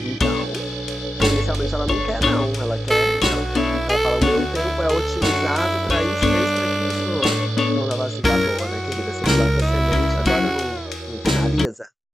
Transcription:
0.00 0.17 A1 medium
0.00 0.18 G3 medium
0.00 0.18 D4 medium
0.00 0.18 E4 medium
0.00 0.18 F#4 medium
0.20 1.18 B1 medium
0.20 0.41 B3 medium
0.20 0.41 D4 medium
0.20 0.41 A4 medium
0.20 4.19 B4 medium
0.20 0.42 C#5 medium
0.20 kick loud
0.20 ride medium
0.24 4.20 D4 medium
0.24 4.20 A4 medium
0.24 4.20 C#5 medium
0.54 ride medium
0.88 ride medium
1.20 2.18 G1 loud
1.20 1.43 D4 medium
1.20 1.42 A4 medium
1.20 1.42 C#5 medium
1.20 snare loud
1.20 ride medium
1.54 ride medium
1.88 2.09 D4 medium
1.88 2.09 A4 medium
1.88 2.09 C#5 medium
1.88 kick medium
1.88 ride medium
2.21 3.18 A1 medium
2.21 2.42 B3 medium
2.21 2.42 D4 medium
2.21 2.43 A4 medium
2.21 2.43 C#5 loud
2.21 kick medium
2.21 ride medium
2.54 ride medium
2.88 3.25 A4 loud
2.88 snare soft
2.88 ride medium
3.21 4.19 B1 medium
3.21 3.43 D4 soft
3.21 3.58 F#4 loud
3.21 3.42 A4 medium
3.21 3.42 C#5 medium
3.21 snare loud
3.21 ride medium
3.55 3.75 B3 medium
3.55 3.76 D4 medium
3.55 3.89 E4 loud
3.55 3.76 A4 medium
3.55 3.76 C#5 medium
3.55 ride medium
3.89 4.25 A4 loud
3.89 ride medium
4.20 5.19 D2 medium
4.20 4.42 B3 medium
4.20 8.20 D4 medium
4.20 4.42 D4 medium
4.20 4.55 F#4 loud
4.20 8.20 A4 medium
4.20 4.43 A4 medium
4.20 8.19 B4 medium
4.20 8.20 C#5 medium
4.20 4.43 C#5 medium
4.20 kick loud
4.20 ride medium
4.55 4.88 E4 loud
4.55 ride medium
4.89 5.23 A4 loud
4.89 ride medium
5.22 6.20 F#2 loud
5.22 5.44 D4 soft
5.22 5.55 F#4 loud
5.22 5.44 A4 medium
5.22 5.43 C#5 medium
5.22 snare loud
5.22 ride medium
5.56 5.89 E4 loud
5.56 ride medium
5.89 7.87 D4 loud
5.89 6.11 D4 medium
5.89 6.11 A4 medium
5.89 6.10 C#5 medium
5.89 kick medium
5.89 ride medium
6.22 7.20 G2 medium
6.22 6.43 B3 medium
6.22 6.43 D4 medium
6.22 6.43 A4 medium
6.22 6.43 C#5 medium
6.22 kick medium
6.22 ride medium
6.56 ride medium
6.90 snare soft
6.90 ride medium
7.22 8.21 A2 medium
7.22 7.44 D4 medium
7.22 7.44 A4 medium
7.22 7.43 C#5 medium
7.22 snare loud
7.22 ride medium
7.57 7.77 B3 medium
7.57 7.78 D4 medium
7.57 7.78 A4 medium
7.57 7.78 C#5 medium
7.57 ride medium
7.91 ride medium
8.23 9.21 F#2 medium
8.23 8.45 F#3 medium
8.23 8.45 C#4 medium
8.23 8.45 E4 medium
8.23 11.65 E4 medium
8.23 11.65 F#4 medium
8.23 8.57 A#4 loud
8.23 11.65 A#4 medium
8.23 8.45 A#4 medium
8.23 11.65 C#5 medium
8.23 kick loud
8.23 ride medium
8.58 9.24 F#4 medium
8.58 ride medium
8.92 ride medium
9.24 10.22 C#2 loud
9.24 9.46 E4 medium
9.24 9.46 A#4 medium
9.24 snare loud
9.24 ride medium
9.28 9.47 C#4 soft
9.28 9.59 A#4 loud
9.59 10.25 E4 loud
9.59 ride medium
9.92 10.13 C#4 soft
9.92 10.13 E4 medium
9.92 10.12 A#4 medium
9.92 kick medium
9.92 ride medium
10.25 11.23 E2 medium
10.25 10.46 F#3 medium
10.25 10.46 C#4 medium
10.25 10.46 E4 medium
10.25 10.91 F#4 loud
10.25 10.46 A#4 medium
10.25 kick medium
10.25 ride medium
10.59 ride medium
10.91 ride medium
11.25 11.65 C#2 loud
11.25 11.47 C#4 medium
11.25 11.47 E4 medium
11.25 11.46 A#4 medium
11.25 snare loud
11.25 ride medium
11.58 11.65 F#3 medium
11.58 11.65 C#4 medium
11.58 11.65 E4 medium
11.58 11.65 A#4 medium
11.58 ride medium

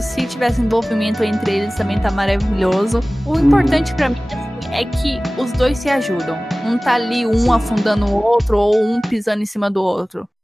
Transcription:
0.00 0.16 C#2 medium
0.00 0.35 E5 medium
0.06 0.77 B2 loud
0.06 0.77 E3 medium
0.06 0.77 G#3 medium
0.06 0.78 B3 medium
0.06 0.78 E4 loud
0.19 snare loud
0.19 closed hi-hat loud
0.49 0.67 B1 medium
0.49 kick loud
0.49 closed hi-hat medium
0.81 1.70 F#2 loud
0.81 1.73 F#2 loud
0.81 1.71 C#3 medium
0.81 1.71 D3 loud
0.81 1.71 F#3 medium
0.81 1.71 A3 medium
0.81 1.72 E4 loud
0.81 1.10 D5 loud
0.81 closed hi-hat loud
1.13 2.67 F#5 medium
1.13 closed hi-hat medium
1.33 closed hi-hat medium
1.46 snare loud
1.46 closed hi-hat loud
1.74 2.05 F#2 loud
1.74 2.22 C#3 loud
1.74 2.22 F#3 medium
1.74 2.23 G#3 medium
1.74 2.23 A#3 medium
1.74 2.23 E4 loud
1.74 closed hi-hat medium
1.97 kick loud
2.09 closed hi-hat medium
2.28 kick medium
2.38 2.69 E2 medium
2.38 3.14 C#3 loud
2.38 3.14 F#3 medium
2.38 3.15 G#3 medium
2.38 3.15 A#3 loud
2.38 3.15 E4 loud
2.38 kick loud
2.38 closed hi-hat medium
2.60 snare soft
2.72 snare loud
2.72 closed hi-hat loud
2.92 kick medium
3.02 3.31 C2 medium
3.02 open hi-hat soft
3.33 4.25 B1 loud
3.33 4.23 C#3 loud
3.33 4.23 F#3 medium
3.33 4.24 A3 loud
3.33 4.24 B3 loud
3.33 4.24 E4 loud
3.33 kick loud
3.33 closed hi-hat loud
3.67 3.95 F#5 medium
3.67 closed hi-hat medium
3.98 snare loud
3.98 closed hi-hat loud
4.28 4.58 B1 medium
4.28 4.60 C#3 medium
4.28 4.61 F#3 medium
4.28 4.61 A3 medium
4.28 4.61 B3 medium
4.28 4.61 E4 loud
4.28 4.47 G#5 medium
4.28 closed hi-hat medium
4.61 4.79 E2 loud
4.61 5.07 B2 loud
4.61 5.08 E3 medium
4.61 5.08 G#3 medium
4.61 5.08 B3 medium
4.61 5.09 E4 loud
4.61 closed hi-hat medium
4.81 muted upright bass stroke soft
4.92 5.21 C#2 medium
4.92 5.40 E5 medium
4.92 kick loud
4.92 closed hi-hat medium
5.11 5.82 B2 loud
5.11 5.82 E3 medium
5.11 5.83 G#3 medium
5.11 5.83 B3 medium
5.11 5.83 E4 loud
5.25 snare loud
5.25 snare medium
5.25 closed hi-hat loud
5.54 5.73 B1 medium
5.54 kick loud
5.54 closed hi-hat medium
5.86 6.76 F#2 loud
5.86 6.77 C#3 loud
5.86 6.76 D3 loud
5.86 6.76 F#3 medium
5.86 6.76 A3 medium
5.86 6.77 E4 loud
5.86 6.16 D5 loud
5.86 closed hi-hat loud
6.18 7.72 F#5 medium
6.18 closed hi-hat medium
6.51 snare loud
6.51 snare medium
6.51 closed hi-hat loud
6.79 7.27 C#3 loud
6.79 7.28 F#3 medium
6.79 7.28 G#3 loud
6.79 7.28 A#3 medium
6.79 7.28 E4 loud
6.79 closed hi-hat medium
7.14 closed hi-hat medium
7.33 kick medium
7.44 8.19 C#3 loud
7.44 8.20 F#3 loud
7.44 8.20 G#3 medium
7.44 8.20 A#3 loud
7.44 8.21 E4 loud
7.44 kick loud
7.44 closed hi-hat medium
7.66 snare soft
7.77 snare loud
7.77 snare medium
7.77 closed hi-hat loud
7.97 kick medium
8.07 closed hi-hat medium
8.40 kick loud
8.40 closed hi-hat loud
8.71 8.99 F#5 medium
8.71 closed hi-hat medium
9.04 snare loud
9.04 closed hi-hat loud

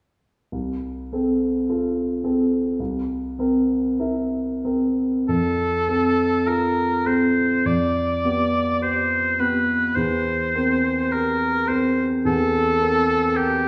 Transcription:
0.52 2.76 C2 soft
1.13 1.65 C4 soft
1.13 1.65 A4 soft
1.69 2.20 F4 soft
1.69 2.20 A4 soft
2.24 2.76 C4 soft
2.24 2.76 A4 soft
2.80 5.24 C2 soft
3.39 3.96 C4 soft
3.39 3.96 A#4 soft
4.00 4.61 E4 soft
4.00 4.60 A#4 soft
4.65 5.24 C4 soft
4.65 5.25 A#4 soft
5.29 7.62 F2 soft
5.29 6.49 A4 soft
5.88 6.44 C4 soft
5.88 6.44 A4 soft
6.46 7.02 F4 soft
6.46 7.03 A4 soft
6.46 7.08 A#4 soft
7.06 7.61 C4 soft
7.06 7.61 A4 soft
7.06 7.68 C5 soft
7.66 9.92 F2 soft
7.66 8.82 D5 soft
8.25 8.79 B3 soft
8.25 8.79 G4 soft
8.81 9.35 G4 soft
8.81 9.42 C5 soft
9.40 9.92 B3 soft
9.40 9.92 G4 soft
9.40 9.97 B4 soft
9.96 12.21 E2 soft
9.96 11.13 C5 soft
10.55 11.08 C4 soft
10.55 11.08 A#4 soft
11.12 11.65 G4 soft
11.12 11.69 A#4 soft
11.12 11.65 A#4 soft
11.67 12.21 C4 soft
11.67 12.21 A#4 soft
11.67 12.05 C5 soft
12.25 13.68 E2 soft
12.25 13.37 A4 medium
12.81 13.33 C4 soft
12.81 13.33 A#4 soft
13.36 13.68 G4 soft
13.36 13.68 A#4 soft

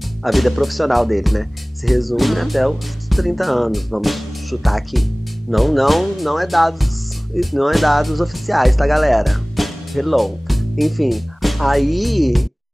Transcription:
0.01 0.17 A1 medium
0.01 closed hi-hat medium
0.32 0.91 D2 medium
0.32 snare loud
0.32 closed hi-hat medium
0.63 closed hi-hat medium
0.95 1.24 D2 medium
0.95 closed hi-hat medium
1.26 1.83 D2 medium
1.26 kick medium
1.26 closed hi-hat medium
1.57 closed hi-hat medium
1.88 2.16 D2 medium
1.88 kick medium
1.88 closed hi-hat medium
2.18 3.07 A1 medium
2.18 snare medium
2.18 closed hi-hat medium
2.50 closed hi-hat medium
2.81 snare soft
2.81 closed hi-hat medium
3.11 3.69 D2 loud
3.11 kick medium
3.11 closed hi-hat medium
3.43 closed hi-hat medium
3.73 3.87 A1 medium
3.73 closed hi-hat medium
4.03 4.61 D2 medium
4.03 snare loud
4.03 closed hi-hat medium
4.35 closed hi-hat medium
4.65 4.93 D2 medium
4.65 kick medium
4.65 closed hi-hat medium
4.95 5.53 A1 medium
4.95 kick medium
4.95 closed hi-hat medium
5.27 closed hi-hat medium
5.58 5.86 A1 medium
5.58 kick medium
5.58 snare soft
5.58 closed hi-hat medium
5.88 6.76 E2 medium
5.88 snare loud
5.88 closed hi-hat medium
6.19 closed hi-hat medium
6.50 snare soft
6.50 closed hi-hat medium
6.80 7.38 A1 loud
6.80 kick medium
6.80 closed hi-hat medium
7.12 closed hi-hat medium
7.42 7.56 E2 medium
7.42 closed hi-hat medium
7.72 8.30 A1 medium
7.72 snare loud
7.72 closed hi-hat medium
8.04 closed hi-hat medium
8.34 8.63 A1 medium
8.34 closed hi-hat medium
8.65 9.23 A1 medium
8.65 kick medium
8.65 closed hi-hat medium
8.96 closed hi-hat medium
9.26 9.56 A1 medium
9.26 kick medium
9.26 snare soft
9.26 closed hi-hat medium
9.57 10.46 E2 medium
9.57 snare medium
9.57 closed hi-hat medium
9.87 closed hi-hat soft
10.18 closed hi-hat medium
10.49 11.08 A1 loud
10.49 kick medium
10.49 closed hi-hat medium
10.81 closed hi-hat medium
11.11 11.26 E2 medium
11.11 closed hi-hat medium
11.42 12.00 A1 medium
11.42 snare loud
11.42 closed hi-hat medium
11.74 closed hi-hat medium
12.04 12.33 C#2 medium
12.04 closed hi-hat medium
12.35 12.48 D2 medium
12.35 kick medium
12.35 closed hi-hat medium

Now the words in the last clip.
a vida profissional dele, né? Se resume uhum. até os 30 anos, vamos chutar aqui. Não, não, não é dados, não é dados oficiais, tá, galera? Hello. Enfim, aí